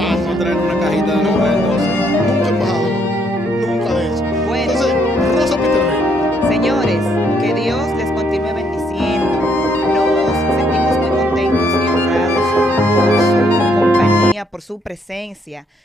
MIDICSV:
0, 0, Header, 1, 4, 480
1, 0, Start_track
1, 0, Key_signature, -3, "major"
1, 0, Tempo, 420168
1, 127, Time_signature, 3, 2, 24, 8
1, 8288, Tempo, 429492
1, 10226, Key_signature, -3, "minor"
1, 11648, Tempo, 416956
1, 16318, End_track
2, 0, Start_track
2, 0, Title_t, "Violin"
2, 0, Program_c, 0, 40
2, 30, Note_on_c, 0, 70, 53
2, 73, Note_off_c, 0, 70, 0
2, 139, Note_on_c, 0, 72, 58
2, 231, Note_off_c, 0, 72, 0
2, 514, Note_on_c, 0, 74, 55
2, 609, Note_on_c, 0, 72, 65
2, 626, Note_off_c, 0, 74, 0
2, 982, Note_on_c, 0, 68, 53
2, 999, Note_off_c, 0, 72, 0
2, 1091, Note_on_c, 0, 67, 58
2, 1108, Note_off_c, 0, 68, 0
2, 1457, Note_on_c, 0, 70, 66
2, 1474, Note_off_c, 0, 67, 0
2, 1571, Note_on_c, 0, 74, 74
2, 1588, Note_off_c, 0, 70, 0
2, 1920, Note_off_c, 0, 74, 0
2, 1952, Note_on_c, 0, 72, 65
2, 2045, Note_off_c, 0, 72, 0
2, 2052, Note_on_c, 0, 77, 86
2, 2442, Note_on_c, 0, 75, 56
2, 2459, Note_off_c, 0, 77, 0
2, 2550, Note_on_c, 0, 74, 72
2, 2567, Note_off_c, 0, 75, 0
2, 2768, Note_on_c, 0, 72, 62
2, 2785, Note_off_c, 0, 74, 0
2, 3013, Note_on_c, 0, 70, 58
2, 3030, Note_off_c, 0, 72, 0
2, 3973, Note_off_c, 0, 70, 0
2, 4457, Note_on_c, 0, 72, 61
2, 4548, Note_off_c, 0, 72, 0
2, 4841, Note_on_c, 0, 70, 47
2, 4934, Note_off_c, 0, 70, 0
2, 4941, Note_on_c, 0, 75, 60
2, 5033, Note_off_c, 0, 75, 0
2, 5319, Note_on_c, 0, 74, 55
2, 5425, Note_on_c, 0, 72, 68
2, 5443, Note_off_c, 0, 74, 0
2, 5776, Note_on_c, 0, 70, 62
2, 5794, Note_off_c, 0, 72, 0
2, 5889, Note_on_c, 0, 72, 72
2, 5906, Note_off_c, 0, 70, 0
2, 6258, Note_off_c, 0, 72, 0
2, 6273, Note_on_c, 0, 74, 75
2, 6378, Note_off_c, 0, 74, 0
2, 6384, Note_on_c, 0, 72, 81
2, 6736, Note_off_c, 0, 72, 0
2, 6748, Note_on_c, 0, 68, 63
2, 6850, Note_on_c, 0, 67, 64
2, 6868, Note_off_c, 0, 68, 0
2, 7208, Note_off_c, 0, 67, 0
2, 7215, Note_on_c, 0, 70, 66
2, 7263, Note_off_c, 0, 70, 0
2, 7328, Note_on_c, 0, 74, 82
2, 7420, Note_off_c, 0, 74, 0
2, 7563, Note_on_c, 0, 72, 69
2, 7654, Note_off_c, 0, 72, 0
2, 7800, Note_on_c, 0, 70, 70
2, 7891, Note_off_c, 0, 70, 0
2, 8182, Note_on_c, 0, 68, 56
2, 8276, Note_on_c, 0, 67, 61
2, 8293, Note_off_c, 0, 68, 0
2, 8534, Note_on_c, 0, 65, 51
2, 8551, Note_off_c, 0, 67, 0
2, 8772, Note_off_c, 0, 65, 0
2, 8782, Note_on_c, 0, 63, 46
2, 9966, Note_off_c, 0, 63, 0
2, 10236, Note_on_c, 0, 80, 69
2, 10610, Note_on_c, 0, 79, 51
2, 10627, Note_off_c, 0, 80, 0
2, 10697, Note_off_c, 0, 79, 0
2, 10704, Note_on_c, 0, 84, 72
2, 11072, Note_on_c, 0, 82, 58
2, 11089, Note_off_c, 0, 84, 0
2, 11161, Note_on_c, 0, 79, 69
2, 11177, Note_off_c, 0, 82, 0
2, 11521, Note_off_c, 0, 79, 0
2, 11534, Note_on_c, 0, 77, 62
2, 11635, Note_off_c, 0, 77, 0
2, 11642, Note_on_c, 0, 79, 70
2, 11999, Note_off_c, 0, 79, 0
2, 12034, Note_on_c, 0, 80, 65
2, 12077, Note_off_c, 0, 80, 0
2, 12141, Note_on_c, 0, 79, 72
2, 12490, Note_off_c, 0, 79, 0
2, 12517, Note_on_c, 0, 77, 60
2, 12560, Note_off_c, 0, 77, 0
2, 12637, Note_on_c, 0, 75, 69
2, 12729, Note_off_c, 0, 75, 0
2, 13018, Note_on_c, 0, 79, 67
2, 13057, Note_off_c, 0, 79, 0
2, 13103, Note_on_c, 0, 86, 87
2, 13500, Note_on_c, 0, 84, 62
2, 13517, Note_off_c, 0, 86, 0
2, 13597, Note_off_c, 0, 84, 0
2, 13603, Note_on_c, 0, 89, 84
2, 13696, Note_off_c, 0, 89, 0
2, 13974, Note_on_c, 0, 86, 71
2, 14080, Note_on_c, 0, 84, 75
2, 14097, Note_off_c, 0, 86, 0
2, 14427, Note_off_c, 0, 84, 0
2, 14461, Note_on_c, 0, 82, 77
2, 14550, Note_on_c, 0, 84, 87
2, 14567, Note_off_c, 0, 82, 0
2, 14900, Note_off_c, 0, 84, 0
2, 14921, Note_on_c, 0, 86, 82
2, 15023, Note_off_c, 0, 86, 0
2, 15029, Note_on_c, 0, 84, 89
2, 15121, Note_off_c, 0, 84, 0
2, 15382, Note_on_c, 0, 82, 83
2, 15482, Note_off_c, 0, 82, 0
2, 15489, Note_on_c, 0, 80, 87
2, 15581, Note_off_c, 0, 80, 0
2, 15884, Note_on_c, 0, 84, 85
2, 15925, Note_off_c, 0, 84, 0
2, 16000, Note_on_c, 0, 84, 103
2, 16318, Note_off_c, 0, 84, 0
2, 16318, End_track
3, 0, Start_track
3, 0, Title_t, "Cello"
3, 0, Program_c, 1, 42
3, 0, Note_on_c, 1, 63, 44
3, 124, Note_off_c, 1, 63, 0
3, 131, Note_on_c, 1, 65, 54
3, 1068, Note_on_c, 1, 63, 55
3, 1085, Note_off_c, 1, 65, 0
3, 1549, Note_off_c, 1, 63, 0
3, 1570, Note_on_c, 1, 58, 54
3, 2023, Note_on_c, 1, 62, 62
3, 2040, Note_off_c, 1, 58, 0
3, 2508, Note_on_c, 1, 65, 56
3, 2525, Note_off_c, 1, 62, 0
3, 2988, Note_off_c, 1, 65, 0
3, 2995, Note_on_c, 1, 67, 46
3, 3423, Note_off_c, 1, 67, 0
3, 3474, Note_on_c, 1, 67, 46
3, 3848, Note_on_c, 1, 65, 33
3, 3865, Note_off_c, 1, 67, 0
3, 3948, Note_on_c, 1, 70, 43
3, 3966, Note_off_c, 1, 65, 0
3, 4323, Note_off_c, 1, 70, 0
3, 4330, Note_on_c, 1, 68, 37
3, 4379, Note_off_c, 1, 68, 0
3, 4454, Note_on_c, 1, 63, 51
3, 5420, Note_on_c, 1, 67, 56
3, 5437, Note_off_c, 1, 63, 0
3, 5899, Note_off_c, 1, 67, 0
3, 5906, Note_on_c, 1, 65, 62
3, 6377, Note_off_c, 1, 65, 0
3, 6395, Note_on_c, 1, 63, 63
3, 7314, Note_off_c, 1, 63, 0
3, 7321, Note_on_c, 1, 62, 62
3, 7794, Note_on_c, 1, 65, 55
3, 7812, Note_off_c, 1, 62, 0
3, 8267, Note_on_c, 1, 62, 49
3, 8284, Note_off_c, 1, 65, 0
3, 8749, Note_off_c, 1, 62, 0
3, 8755, Note_on_c, 1, 67, 42
3, 9952, Note_off_c, 1, 67, 0
3, 10214, Note_on_c, 1, 65, 60
3, 10692, Note_on_c, 1, 63, 48
3, 10709, Note_off_c, 1, 65, 0
3, 11167, Note_on_c, 1, 67, 58
3, 11184, Note_off_c, 1, 63, 0
3, 11642, Note_off_c, 1, 67, 0
3, 11655, Note_on_c, 1, 63, 58
3, 12597, Note_off_c, 1, 63, 0
3, 12614, Note_on_c, 1, 67, 60
3, 13085, Note_off_c, 1, 67, 0
3, 13104, Note_on_c, 1, 65, 65
3, 14054, Note_on_c, 1, 68, 69
3, 14071, Note_off_c, 1, 65, 0
3, 14527, Note_off_c, 1, 68, 0
3, 14534, Note_on_c, 1, 68, 70
3, 15005, Note_on_c, 1, 65, 71
3, 15022, Note_off_c, 1, 68, 0
3, 15477, Note_off_c, 1, 65, 0
3, 15484, Note_on_c, 1, 65, 81
3, 16318, Note_off_c, 1, 65, 0
3, 16318, End_track
4, 0, Start_track
4, 0, Title_t, "Grand piano"
4, 0, Program_c, 2, 0
4, 0, Control_c, 2, 64, 127
4, 0, Note_on_c, 2, 39, 35
4, 0, Note_on_c, 2, 55, 32
4, 0, Note_on_c, 2, 56, 26
4, 0, Note_on_c, 2, 63, 31
4, 118, Note_on_c, 2, 36, 41
4, 124, Note_off_c, 2, 55, 0
4, 151, Control_c, 2, 64, 0
4, 152, Note_off_c, 2, 63, 0
4, 158, Note_off_c, 2, 56, 0
4, 160, Note_off_c, 2, 39, 0
4, 305, Control_c, 2, 64, 127
4, 359, Note_on_c, 2, 55, 36
4, 587, Note_on_c, 2, 63, 38
4, 741, Note_off_c, 2, 55, 0
4, 832, Note_on_c, 2, 55, 38
4, 974, Note_off_c, 2, 63, 0
4, 1066, Note_on_c, 2, 56, 34
4, 1216, Note_off_c, 2, 55, 0
4, 1307, Note_on_c, 2, 55, 42
4, 1309, Note_off_c, 2, 56, 0
4, 1505, Note_off_c, 2, 36, 0
4, 1543, Note_on_c, 2, 34, 52
4, 1549, Note_off_c, 2, 55, 0
4, 1573, Control_c, 2, 64, 0
4, 1777, Control_c, 2, 64, 127
4, 1797, Note_on_c, 2, 55, 42
4, 2033, Note_on_c, 2, 62, 43
4, 2178, Note_off_c, 2, 55, 0
4, 2274, Note_on_c, 2, 55, 43
4, 2417, Note_off_c, 2, 62, 0
4, 2480, Note_off_c, 2, 34, 0
4, 2511, Note_on_c, 2, 44, 47
4, 2515, Note_off_c, 2, 55, 0
4, 2537, Control_c, 2, 64, 0
4, 2716, Control_c, 2, 64, 127
4, 2752, Note_on_c, 2, 72, 38
4, 2753, Note_on_c, 2, 65, 35
4, 2972, Note_off_c, 2, 72, 0
4, 2973, Note_off_c, 2, 65, 0
4, 2983, Note_off_c, 2, 44, 0
4, 2992, Note_on_c, 2, 46, 42
4, 3020, Control_c, 2, 64, 0
4, 3194, Control_c, 2, 64, 127
4, 3234, Note_on_c, 2, 55, 31
4, 3476, Note_on_c, 2, 67, 29
4, 3624, Note_off_c, 2, 55, 0
4, 3709, Note_on_c, 2, 55, 29
4, 3866, Note_off_c, 2, 67, 0
4, 3934, Note_off_c, 2, 46, 0
4, 3959, Note_off_c, 2, 55, 0
4, 3959, Note_on_c, 2, 46, 34
4, 3987, Control_c, 2, 64, 0
4, 4160, Control_c, 2, 64, 127
4, 4203, Note_on_c, 2, 65, 26
4, 4205, Note_on_c, 2, 74, 30
4, 4425, Note_off_c, 2, 65, 0
4, 4427, Note_off_c, 2, 74, 0
4, 4435, Note_off_c, 2, 46, 0
4, 4443, Note_on_c, 2, 39, 39
4, 4475, Control_c, 2, 64, 0
4, 4633, Control_c, 2, 64, 127
4, 4688, Note_on_c, 2, 58, 32
4, 4929, Note_on_c, 2, 67, 36
4, 5078, Note_off_c, 2, 58, 0
4, 5171, Note_on_c, 2, 58, 36
4, 5319, Note_off_c, 2, 67, 0
4, 5420, Note_on_c, 2, 60, 32
4, 5561, Note_off_c, 2, 58, 0
4, 5655, Note_on_c, 2, 58, 38
4, 5661, Note_off_c, 2, 60, 0
4, 5854, Note_off_c, 2, 39, 0
4, 5900, Note_off_c, 2, 58, 0
4, 5906, Note_on_c, 2, 36, 54
4, 5925, Control_c, 2, 64, 0
4, 6110, Control_c, 2, 64, 127
4, 6149, Note_on_c, 2, 63, 40
4, 6388, Note_on_c, 2, 67, 45
4, 6531, Note_off_c, 2, 63, 0
4, 6622, Note_on_c, 2, 63, 46
4, 6768, Note_off_c, 2, 67, 0
4, 6858, Note_on_c, 2, 65, 39
4, 7003, Note_off_c, 2, 63, 0
4, 7097, Note_off_c, 2, 65, 0
4, 7101, Note_on_c, 2, 63, 43
4, 7294, Note_off_c, 2, 36, 0
4, 7336, Note_off_c, 2, 63, 0
4, 7345, Note_on_c, 2, 34, 54
4, 7358, Control_c, 2, 64, 0
4, 7552, Control_c, 2, 64, 127
4, 7584, Note_on_c, 2, 67, 40
4, 7587, Note_on_c, 2, 70, 42
4, 7791, Note_off_c, 2, 67, 0
4, 7793, Note_off_c, 2, 70, 0
4, 7799, Note_off_c, 2, 34, 0
4, 7820, Note_on_c, 2, 44, 51
4, 7827, Control_c, 2, 64, 0
4, 8022, Control_c, 2, 64, 127
4, 8062, Note_on_c, 2, 65, 39
4, 8066, Note_on_c, 2, 72, 41
4, 8272, Note_off_c, 2, 65, 0
4, 8274, Note_off_c, 2, 72, 0
4, 8279, Note_off_c, 2, 44, 0
4, 8296, Note_on_c, 2, 46, 42
4, 8310, Control_c, 2, 64, 0
4, 8492, Control_c, 2, 64, 127
4, 8536, Note_on_c, 2, 65, 31
4, 8543, Note_on_c, 2, 70, 33
4, 8749, Note_off_c, 2, 65, 0
4, 8753, Note_off_c, 2, 70, 0
4, 8758, Note_off_c, 2, 46, 0
4, 8765, Note_on_c, 2, 39, 37
4, 8788, Control_c, 2, 64, 0
4, 8972, Control_c, 2, 64, 127
4, 9021, Note_on_c, 2, 63, 28
4, 9264, Note_on_c, 2, 67, 30
4, 9406, Note_off_c, 2, 63, 0
4, 9506, Note_on_c, 2, 63, 28
4, 9647, Note_off_c, 2, 67, 0
4, 9739, Note_on_c, 2, 65, 24
4, 9890, Note_off_c, 2, 63, 0
4, 9981, Note_on_c, 2, 63, 29
4, 9983, Note_off_c, 2, 65, 0
4, 10180, Note_off_c, 2, 39, 0
4, 10225, Note_off_c, 2, 63, 0
4, 10235, Note_on_c, 2, 36, 52
4, 10247, Control_c, 2, 64, 0
4, 10401, Control_c, 2, 64, 127
4, 10462, Note_off_c, 2, 36, 0
4, 10478, Note_on_c, 2, 63, 36
4, 10478, Note_on_c, 2, 67, 38
4, 10478, Note_on_c, 2, 72, 41
4, 10686, Note_off_c, 2, 63, 0
4, 10686, Note_off_c, 2, 67, 0
4, 10686, Note_off_c, 2, 72, 0
4, 10715, Note_on_c, 2, 67, 40
4, 10717, Note_on_c, 2, 63, 37
4, 10723, Note_on_c, 2, 72, 41
4, 10922, Note_off_c, 2, 67, 0
4, 10923, Note_off_c, 2, 63, 0
4, 10926, Note_off_c, 2, 72, 0
4, 10949, Note_on_c, 2, 63, 39
4, 10952, Note_on_c, 2, 67, 38
4, 10958, Note_on_c, 2, 72, 42
4, 11157, Note_off_c, 2, 63, 0
4, 11159, Note_off_c, 2, 67, 0
4, 11162, Note_off_c, 2, 72, 0
4, 11187, Note_on_c, 2, 63, 39
4, 11190, Note_on_c, 2, 67, 38
4, 11195, Note_on_c, 2, 72, 41
4, 11394, Note_off_c, 2, 63, 0
4, 11395, Note_off_c, 2, 67, 0
4, 11398, Note_off_c, 2, 72, 0
4, 11428, Note_on_c, 2, 63, 42
4, 11430, Note_on_c, 2, 67, 40
4, 11433, Note_on_c, 2, 72, 41
4, 11632, Note_off_c, 2, 63, 0
4, 11633, Note_off_c, 2, 67, 0
4, 11635, Note_off_c, 2, 72, 0
4, 11663, Note_on_c, 2, 39, 56
4, 11668, Control_c, 2, 64, 0
4, 11850, Control_c, 2, 64, 127
4, 11889, Note_off_c, 2, 39, 0
4, 11907, Note_on_c, 2, 60, 36
4, 11913, Note_on_c, 2, 67, 38
4, 11917, Note_on_c, 2, 72, 42
4, 12116, Note_off_c, 2, 60, 0
4, 12119, Note_off_c, 2, 67, 0
4, 12121, Note_off_c, 2, 72, 0
4, 12139, Note_on_c, 2, 60, 38
4, 12145, Note_on_c, 2, 67, 41
4, 12146, Note_on_c, 2, 72, 42
4, 12352, Note_off_c, 2, 60, 0
4, 12356, Note_off_c, 2, 67, 0
4, 12356, Note_off_c, 2, 72, 0
4, 12384, Note_on_c, 2, 60, 44
4, 12394, Note_on_c, 2, 67, 41
4, 12397, Note_on_c, 2, 72, 46
4, 12595, Note_off_c, 2, 60, 0
4, 12601, Note_off_c, 2, 67, 0
4, 12602, Note_off_c, 2, 72, 0
4, 12624, Note_on_c, 2, 60, 42
4, 12624, Note_on_c, 2, 67, 40
4, 12628, Note_on_c, 2, 72, 43
4, 12835, Note_off_c, 2, 60, 0
4, 12835, Note_off_c, 2, 67, 0
4, 12837, Note_off_c, 2, 72, 0
4, 12867, Note_on_c, 2, 60, 44
4, 12874, Note_on_c, 2, 67, 45
4, 12877, Note_on_c, 2, 72, 46
4, 13077, Note_off_c, 2, 60, 0
4, 13081, Note_off_c, 2, 67, 0
4, 13083, Note_off_c, 2, 72, 0
4, 13095, Note_on_c, 2, 41, 55
4, 13116, Control_c, 2, 64, 0
4, 13307, Control_c, 2, 64, 127
4, 13329, Note_off_c, 2, 41, 0
4, 13343, Note_on_c, 2, 60, 41
4, 13344, Note_on_c, 2, 68, 41
4, 13350, Note_on_c, 2, 72, 47
4, 13557, Note_off_c, 2, 60, 0
4, 13558, Note_off_c, 2, 68, 0
4, 13561, Note_off_c, 2, 72, 0
4, 13577, Note_on_c, 2, 60, 44
4, 13582, Note_on_c, 2, 68, 43
4, 13584, Note_on_c, 2, 72, 49
4, 13793, Note_off_c, 2, 60, 0
4, 13796, Note_off_c, 2, 68, 0
4, 13797, Note_off_c, 2, 72, 0
4, 13820, Note_on_c, 2, 68, 44
4, 13823, Note_on_c, 2, 60, 45
4, 13829, Note_on_c, 2, 72, 47
4, 14034, Note_off_c, 2, 68, 0
4, 14036, Note_off_c, 2, 60, 0
4, 14039, Note_off_c, 2, 72, 0
4, 14060, Note_on_c, 2, 60, 46
4, 14068, Note_on_c, 2, 72, 48
4, 14069, Note_on_c, 2, 68, 44
4, 14273, Note_off_c, 2, 60, 0
4, 14278, Note_off_c, 2, 68, 0
4, 14278, Note_off_c, 2, 72, 0
4, 14298, Note_on_c, 2, 60, 45
4, 14304, Note_on_c, 2, 68, 49
4, 14307, Note_on_c, 2, 72, 51
4, 14512, Note_off_c, 2, 60, 0
4, 14515, Note_off_c, 2, 68, 0
4, 14517, Note_off_c, 2, 72, 0
4, 14543, Note_on_c, 2, 44, 66
4, 14554, Control_c, 2, 64, 0
4, 14720, Control_c, 2, 64, 127
4, 14769, Note_on_c, 2, 60, 48
4, 14770, Note_off_c, 2, 44, 0
4, 14774, Note_on_c, 2, 65, 47
4, 14779, Note_on_c, 2, 72, 54
4, 14985, Note_off_c, 2, 60, 0
4, 14988, Note_off_c, 2, 65, 0
4, 14990, Note_off_c, 2, 72, 0
4, 15008, Note_on_c, 2, 60, 50
4, 15015, Note_on_c, 2, 65, 47
4, 15017, Note_on_c, 2, 72, 54
4, 15224, Note_off_c, 2, 60, 0
4, 15227, Note_off_c, 2, 65, 0
4, 15229, Note_off_c, 2, 72, 0
4, 15246, Note_on_c, 2, 60, 49
4, 15254, Note_on_c, 2, 65, 53
4, 15255, Note_on_c, 2, 72, 56
4, 15463, Note_off_c, 2, 60, 0
4, 15467, Note_off_c, 2, 65, 0
4, 15468, Note_off_c, 2, 72, 0
4, 15495, Note_on_c, 2, 60, 48
4, 15501, Note_on_c, 2, 65, 48
4, 15503, Note_on_c, 2, 72, 53
4, 15709, Note_off_c, 2, 60, 0
4, 15712, Note_off_c, 2, 65, 0
4, 15713, Note_off_c, 2, 72, 0
4, 15737, Note_on_c, 2, 60, 53
4, 15745, Note_on_c, 2, 65, 53
4, 15745, Note_on_c, 2, 72, 61
4, 15949, Note_off_c, 2, 60, 0
4, 15954, Note_off_c, 2, 65, 0
4, 15954, Note_off_c, 2, 72, 0
4, 15973, Note_on_c, 2, 44, 70
4, 15989, Control_c, 2, 64, 0
4, 16164, Control_c, 2, 64, 127
4, 16203, Note_off_c, 2, 44, 0
4, 16208, Note_on_c, 2, 60, 53
4, 16213, Note_on_c, 2, 65, 49
4, 16218, Note_on_c, 2, 72, 55
4, 16318, Note_off_c, 2, 60, 0
4, 16318, Note_off_c, 2, 65, 0
4, 16318, Note_off_c, 2, 72, 0
4, 16318, End_track
0, 0, End_of_file